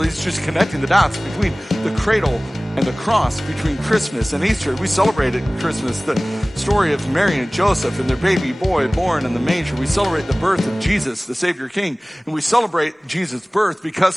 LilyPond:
<<
  \new Staff \with { instrumentName = "Picked electric bass" } { \clef bass \time 4/4 \key a \dorian \tempo 4 = 108 r16 g,,4 c,8 a,,8. g,,16 r16 a,8 r16 c,16~ | c,8 a,,8 c,16 r16 g,,4~ g,,16 d,8 r8 fis,16 | r16 g,,4 c,8 a,,8. g,,16 r16 a,8 r16 c,16 | a,,8 a,,8 d,16 r16 a,,4~ a,,16 e,8 r8 a,16 |
r16 a,,4 d,8 a,,8. a,,16 r16 a,8 r16 d,16 | }
  \new DrumStaff \with { instrumentName = "Drums" } \drummode { \time 4/4 <bd cymr>8 cymr8 <cymr sn>8 cymr16 bd16 cymr16 sn16 <bd cymr>8 <cymr sn>8 <bd cymr>8 | <bd cymr>8 cymr8 <cymr sn>8 cymr16 bd16 cymr8 <bd cymr>8 <cymr sn>8 <bd cymr>8 | <bd cymr>8 cymr16 sn16 <cymr sn>16 bd16 cymr16 bd16 cymr8 cymr8 <cymr sn>8 <bd cymr>8 | <bd cymr>8 cymr8 <cymr sn>8 cymr16 bd16 cymr8 <bd cymr>8 <cymr sn>8 <bd cymr>8 |
<bd cymr>8 cymr8 <cymr sn>8 cymr16 <bd sn>16 cymr16 sn16 <bd cymr>8 <cymr sn>8 <bd cymr>8 | }
>>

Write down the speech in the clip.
He's just connecting the dots between the cradle and the cross between Christmas and Easter. We celebrate at Christmas the story of Mary and Joseph and their baby boy born in the manger. We celebrate the birth of Jesus, the Savior King, and we celebrate Jesus' birth because